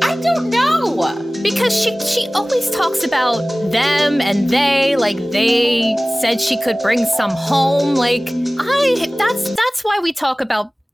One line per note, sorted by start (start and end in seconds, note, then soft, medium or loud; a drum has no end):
0.00 0.35 B3 medium
0.00 0.19 F#4 medium
0.00 0.18 G4 medium
0.00 0.51 G4 medium
0.00 0.19 C5 medium
0.00 maracas medium
0.18 0.68 B4 medium
0.35 0.68 B3 medium
0.35 maracas medium
0.52 0.85 G4 medium
0.52 maracas medium
0.68 1.18 F#4 medium
0.68 1.18 A4 medium
0.85 1.17 E4 medium
0.85 maracas medium
1.01 1.16 G4 medium
1.01 maracas medium
1.17 1.51 E4 medium
1.17 1.67 G4 medium
1.34 1.68 G3 medium
1.34 maracas medium
1.50 1.84 G3 medium
1.50 2.01 C5 medium
1.50 maracas medium
1.67 2.17 A4 medium
1.67 2.17 E5 medium
1.84 2.17 B4 medium
1.84 maracas medium
2.00 2.33 D4 medium
2.00 2.49 B4 medium
2.00 2.50 D5 medium
2.00 maracas medium
2.17 2.66 C5 medium
2.33 2.67 D4 medium
2.33 maracas medium
2.50 2.83 B4 medium
2.50 maracas medium
2.67 3.16 A4 medium
2.67 3.16 C5 medium
2.83 3.17 G4 medium
2.83 maracas medium
2.99 3.49 G4 medium
2.99 3.33 B4 medium
2.99 maracas medium
3.16 3.50 C5 medium
3.16 3.66 E5 medium
3.33 3.66 E3 medium
3.33 maracas medium
3.49 3.82 E3 medium
3.49 3.99 A4 medium
3.49 maracas medium
3.66 4.16 F#4 medium
3.83 4.16 G4 medium
3.83 maracas medium
3.98 4.32 B3 medium
3.98 4.48 G4 medium
3.98 4.49 B4 medium
3.98 maracas medium
4.16 4.65 A4 medium
4.32 4.65 B3 medium
4.32 maracas medium
4.48 4.82 G4 medium
4.48 maracas medium
4.66 5.15 F#4 medium
4.66 5.15 A4 medium
4.82 5.32 E4 medium
4.82 maracas soft
4.99 5.48 E4 medium
4.99 5.32 G4 medium
4.99 maracas medium
5.15 5.48 A4 medium
5.15 5.64 C5 medium
5.32 5.65 C4 medium
5.32 maracas soft
5.47 5.81 C4 medium
5.47 5.97 F#5 medium
5.47 maracas medium
5.64 6.14 D5 medium
5.64 6.14 A5 medium
5.80 6.14 E5 medium
5.80 maracas soft
5.97 6.30 G4 medium
5.97 6.46 E5 medium
5.97 6.47 G5 medium
5.97 maracas medium
6.14 6.63 F#5 medium
6.30 6.64 G4 medium
6.30 maracas medium
6.47 6.80 E5 medium
6.47 maracas medium
6.64 7.14 D5 medium
6.64 7.14 F#5 medium
6.80 7.13 C5 medium
6.80 maracas medium
6.97 7.30 E5 medium
6.97 maracas medium
7.13 7.47 F#5 medium
7.13 7.63 A5 medium
7.30 7.63 E3 medium
7.30 maracas medium
7.46 7.80 E3 medium
7.46 7.96 A4 medium
7.46 maracas medium
7.63 8.13 F#4 medium
7.63 8.13 C5 medium
7.79 8.13 G4 medium
7.79 maracas medium
7.95 8.29 B3 medium
7.95 8.44 G4 medium
7.95 8.46 B4 medium
7.95 maracas medium
8.13 8.61 A4 medium
8.29 8.63 B3 medium
8.29 maracas medium
8.46 8.79 G4 medium
8.46 maracas medium
8.62 9.13 F#4 medium
8.62 9.12 A4 medium
8.79 9.29 E4 medium
8.79 maracas medium
8.95 9.45 E4 medium
8.95 9.29 G4 medium
8.95 maracas medium
9.12 9.46 A4 medium
9.12 9.56 C5 medium
9.29 9.56 G3 medium
9.29 maracas medium
9.45 9.56 G3 medium
9.45 9.56 C5 medium
9.45 maracas medium